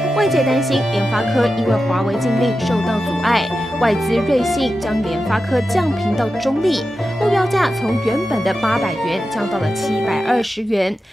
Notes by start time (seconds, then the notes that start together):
Already playing: D3 D5 E5
0.03 F4
0.26 C3 D4
0.50 A4
0.73 A#2 F4 D5 G5
0.96 D4
1.19 A2 A4 F5
1.43 D5
1.66 A#2 C#4 F4 C#5
1.89 D4
2.14 C3 E4 A4 E5
2.38 F4
2.61 F2 A4 A5
2.84 F4
3.06 D4
3.28 A4
3.50 E2 F4
3.72 D4
3.93 G4 A4 G5
4.17 D5
4.37 D2 F4 F5
4.59 F4 G4 G5
4.82 D4 E4 E5
5.03 F4 A4 F5
5.26 G2 E4 E5
5.48 E4
5.69 A#3
5.91 F4 G4 F5
6.12 A2 D4 E4 D5
6.34 A#3 E4 E5
6.56 D4 G4 D5
6.77 A#4
6.99 A#2 E4 E5
7.21 A#3 F4 F5
7.42 G4 G5
7.66 E4
7.87 A2 C#5 C#6
8.10 E4
8.32 A3
8.53 E4 D5 D6
8.75 C#3 A3 C#5 C#6
8.96 A#4 A#5
9.17 E4 A4 A5
9.39 F4 A4 F5
9.60 A2 G4 G5
9.83 C#4
10.04 A3
10.26 E4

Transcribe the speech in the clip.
外界担心联发科因为华为禁令受到阻碍，外资瑞信将联发科降评到中立，目标价从原本的八百元降到了七百二十元。